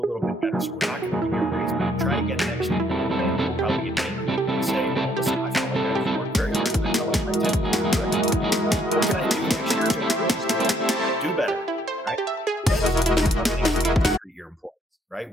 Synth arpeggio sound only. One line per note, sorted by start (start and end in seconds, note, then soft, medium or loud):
0.03 0.06 G#4 medium
0.23 0.29 F#4 medium
0.43 0.45 E4 medium
0.63 0.65 D#4 medium
0.82 0.85 G#4 medium
1.02 1.08 F#4 medium
1.22 1.24 E4 loud
1.42 1.44 D#4 medium
1.61 1.64 G#4 medium
1.81 1.87 F#4 medium
2.01 2.03 E4 loud
2.21 2.23 D#4 medium
2.40 2.43 G#4 medium
2.60 2.66 F#4 medium
2.80 2.82 E4 loud
2.99 3.02 E4 medium
3.19 3.22 C5 medium
3.39 3.45 A4 medium
3.59 3.61 G4 loud
3.78 3.81 E4 medium
3.98 4.01 C5 medium
4.18 4.24 A4 medium
4.38 4.40 G4 loud
4.57 4.60 E4 medium
4.77 4.80 C5 medium
4.97 5.03 A4 medium
5.17 5.19 G4 loud
5.36 5.39 E4 medium
5.56 5.59 C5 medium
5.76 5.82 A4 medium
5.95 5.98 G4 loud
6.15 6.18 D#4 medium
6.35 6.38 G#4 medium
6.55 6.61 F#4 medium
6.75 6.77 E4 loud
6.94 6.97 D#4 medium
7.14 7.16 G#4 medium
7.34 7.40 F#4 medium
7.53 7.56 E4 loud
7.73 7.76 D#4 medium
7.93 7.95 G#4 medium
8.13 8.19 F#4 medium
8.32 8.35 E4 loud
8.52 8.55 D#4 medium
8.72 8.74 G#4 medium
8.91 8.98 F#4 medium
9.11 9.14 E4 loud
9.31 9.33 E4 medium
9.51 9.53 C5 medium
9.70 9.77 A4 medium
9.90 9.93 G4 loud
10.10 10.12 E4 medium
10.30 10.32 C5 medium
10.49 10.56 A4 medium
10.69 10.72 G4 loud
10.89 10.91 E4 medium
11.09 11.11 C5 medium
11.28 11.35 A4 medium
11.48 11.51 G4 loud
11.68 11.70 E4 medium
11.88 11.90 C5 medium
12.07 12.12 A5 medium
12.18 12.23 G4 medium
12.27 12.33 E5 medium
12.47 12.51 G#4 loud
12.67 12.69 G#4 medium
12.86 12.93 F#4 medium
13.06 13.09 E4 loud
13.26 13.28 D#4 medium
13.46 13.48 G#4 medium
13.65 13.72 F#4 medium
13.85 13.88 E4 loud
14.05 14.07 D#4 medium